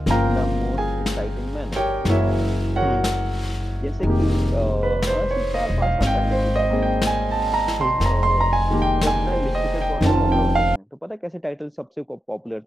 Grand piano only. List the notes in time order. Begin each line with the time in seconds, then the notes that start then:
0.06 C#3 F3 A#3
0.11 F4 A#4 F5 G5 A#5
0.78 G#4 G#5
1.76 G4 A#4 C#5 G5
2.04 E3 G#3 A#3
2.09 E4 F#4 A#4 C#5 E5
2.76 F#4 A#4 C#5 F#5
3.99 D#3 G#3
4.07 A#3 G4
4.83 B4
5.07 C5
5.31 C#5
5.54 D#5
5.82 F5
6.07 G5
6.32 C5
6.56 D#5
6.70 A#3 C4 G#4
6.82 G5
7.07 G#5
7.31 A5
7.54 A#5
7.81 C6
8.06 A#5
8.23 C6
8.40 A#5
8.53 G#5
8.68 D#3 G#3 A#3
8.73 G4
8.82 G5
9.07 G#5
9.32 C5
9.55 D#5
9.82 G5
9.98 D#3 C4
10.06 C#4 F4 A5
10.32 G5
10.55 F5